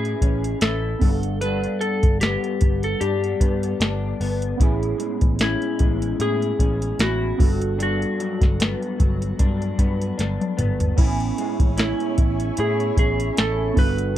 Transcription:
Already playing: picked electric bass A2, clean electric guitar A2 C#4 E4 G#4, synth keys C#4 E4 B4 E5 G#5, electric slide guitar G#4
0.05 closed hi-hat
0.22 picked electric bass A1, clean electric guitar C#4, kick, closed hi-hat
0.44 closed hi-hat
0.61 picked electric bass A1, clean electric guitar E4, electric slide guitar A4, snare, closed hi-hat
0.99 picked electric bass G1, clean electric guitar G2, synth keys B3 D4 F#5, kick, open hi-hat
1.04 synth keys A4
1.23 closed hi-hat
1.41 clean electric guitar G2 D4, electric slide guitar B4, closed hi-hat
1.64 closed hi-hat
1.81 electric slide guitar A4, closed hi-hat
2.03 picked electric bass G1, kick, closed hi-hat
2.21 clean electric guitar B3, electric slide guitar G4, snare, closed hi-hat
2.44 closed hi-hat
2.61 picked electric bass G1, kick, closed hi-hat
2.83 electric slide guitar A4, closed hi-hat
3.00 picked electric bass G2, clean electric guitar D4, electric slide guitar G4, closed hi-hat
3.24 closed hi-hat
3.41 picked electric bass G2, clean electric guitar B3, kick, closed hi-hat
3.63 closed hi-hat
3.80 picked electric bass G1, clean electric guitar D4, snare, closed hi-hat
4.21 picked electric bass G1, clean electric guitar B3, open hi-hat
4.42 closed hi-hat
4.57 picked electric bass A1, clean electric guitar A2, synth keys B3 C#4 E4, kick, closed hi-hat
4.61 clean electric guitar E4, synth keys G#4
4.83 closed hi-hat
4.98 clean electric guitar G#3, closed hi-hat
5.21 picked electric bass A1, kick, closed hi-hat
5.39 clean electric guitar C#4, electric slide guitar E4, snare, closed hi-hat
5.62 closed hi-hat
5.79 picked electric bass A1, clean electric guitar G#3, kick, closed hi-hat
6.02 closed hi-hat
6.20 picked electric bass A2, clean electric guitar E4, electric slide guitar G#4, closed hi-hat
6.42 closed hi-hat
6.59 picked electric bass A1, clean electric guitar C#4, kick, closed hi-hat
6.82 closed hi-hat
6.99 picked electric bass A1, clean electric guitar E4, electric slide guitar F#4, snare, closed hi-hat
7.38 picked electric bass G1, clean electric guitar G2, synth keys B3 D4 F#4, kick, open hi-hat
7.42 synth keys A4
7.62 closed hi-hat
7.78 clean electric guitar G2 D4, closed hi-hat
7.83 electric slide guitar F#4
8.02 closed hi-hat
8.19 clean electric guitar F#3, closed hi-hat
8.41 picked electric bass G1, kick, snare, closed hi-hat
8.60 clean electric guitar B3, snare, closed hi-hat
8.82 closed hi-hat
8.99 picked electric bass G1, clean electric guitar F#3, kick, closed hi-hat
9.22 closed hi-hat
9.39 picked electric bass G2, clean electric guitar D4, kick, closed hi-hat
9.62 closed hi-hat
9.79 picked electric bass G2, clean electric guitar B3, kick, closed hi-hat
10.02 closed hi-hat
10.18 picked electric bass G1, clean electric guitar D4, snare, closed hi-hat
10.41 closed hi-hat, high tom
10.57 picked electric bass G1, clean electric guitar B3, closed hi-hat, mid tom
10.80 closed hi-hat, floor tom
10.96 picked electric bass A1, clean electric guitar A2 E4, synth keys B3 C#4 E4, string machine C#5 E5 G#5 C#6, kick, crash
11.01 synth keys G#5
11.20 closed hi-hat
11.38 clean electric guitar G#3, closed hi-hat
11.60 picked electric bass A1, kick, closed hi-hat
11.77 clean electric guitar C#4, electric slide guitar E4, snare, closed hi-hat
12.00 closed hi-hat
12.18 picked electric bass A1, kick, closed hi-hat
12.40 closed hi-hat
12.57 picked electric bass A2, clean electric guitar E4, electric slide guitar G#4, closed hi-hat
12.80 closed hi-hat
12.97 picked electric bass A1, clean electric guitar C#4, electric slide guitar G#4, kick, closed hi-hat
13.20 closed hi-hat
13.37 picked electric bass A1, clean electric guitar E4, electric slide guitar A4, snare, closed hi-hat
13.73 picked electric bass G1, synth keys B3 D4 F#4, string machine B4 F#5, kick, open hi-hat
13.77 clean electric guitar G2, synth keys A4, electric slide guitar B4
13.98 closed hi-hat

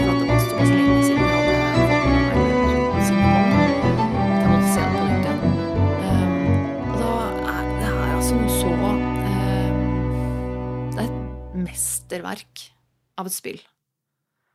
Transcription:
Already playing: cello C#4, violin section C#5 C#6
0.00 lute A#2, viola section F#4
0.13 lute F#4
0.28 double bass section A#1, lute A#2 E4, cello section A#2, cello D4, viola section F#4, violin section D5 D6
0.43 lute F#4
0.58 double bass section A#1, cello section A#2, lute A#2 C#4, cello C#4, viola section F#4, violin section C#5 C#6
0.67 violin section D6
0.73 lute F#4, violin section C#6
0.83 cello section A#2, violin section D6
0.87 double bass section A#1, lute A#2 C#4, viola section F#4, violin section C#6
1.02 lute F#4
1.16 double bass section B1, cello section B2, lute B2, cello D4, viola section F#4, violin section D5 D6
1.31 lute F#4
1.45 double bass section B1, cello section B2, lute B2 E4, viola section F#4
1.61 lute F#4
1.74 double bass section B1, cello section B2, lute B2 B3, cello E4, viola section F#4, violin section E5 E6
1.89 cello D4, lute F#4, violin section D5 D6
2.03 double bass section B1, cello section B2, lute B2 E4, cello C#4, viola section F#4, violin section C#5 C#6
2.20 lute F#4
2.32 cello section D2, double bass section D2, lute D2, cello B3, viola section F#4, violin section B4 B5
2.48 lute F#4
2.63 cello section D2, lute D2 E4, double bass section D2, viola section F#4
2.78 lute F#4
2.91 double bass section E1, cello section E2, lute E2, cello G3, viola section E4, violin section G4 G5
3.09 lute E4
3.22 double bass section E1, cello section E2, lute E2 D4, viola section E4
3.38 lute E4
3.51 double bass section E1, cello section E2, lute E2 B3, cello D4, viola section E4, violin section D5 D6
3.67 cello C#4, lute G4, violin section C#5 C#6
3.81 double bass section E1, cello section E2, lute E2 F#4, cello B3, viola section E4, violin section B4 B5
3.98 cello A3, lute G4, violin section A4 A5
4.12 double bass section E1, cello section E2, lute E2, cello G3, viola section C#4, violin section G4 G5
4.30 lute E4
4.45 double bass section E1, cello section E2, lute E2 D4, viola section C#4
4.61 lute E4
4.75 double bass section F#1, cello section F#2, lute F#2, cello F#3, viola section B3, violin section F#4 F#5
4.92 cello G3, lute D4, violin section G4 G5
5.08 double bass section F#1, cello section F#2, lute F#2 C#4, cello F#3, viola section B3, violin section F#4 F#5
5.24 cello D3, violin section D4 D5, lute D4
5.42 double bass section F#1, cello section F#2, lute F#2 B3, cello E3, viola section B3, violin section E4 E5
5.58 lute B4
5.75 double bass section F#1, cello section F#2, lute F#2 A4, cello D3, viola section B3, violin section D4 D5
5.93 lute B4
6.10 double bass section F#1, cello section F#2, lute F#2, cello C#3, viola section A#3, violin section C#4 C#5
6.27 lute E4
6.45 double bass section F#1, cello section F#2, lute F#2 D4, viola section A#3
6.64 lute E4
6.81 double bass section B1, cello section B2, lute B2, violin section B3 B4, cello B3, viola section D4
6.89 lute B3
6.96 lute D4
7.04 lute F#4
7.10 lute D5

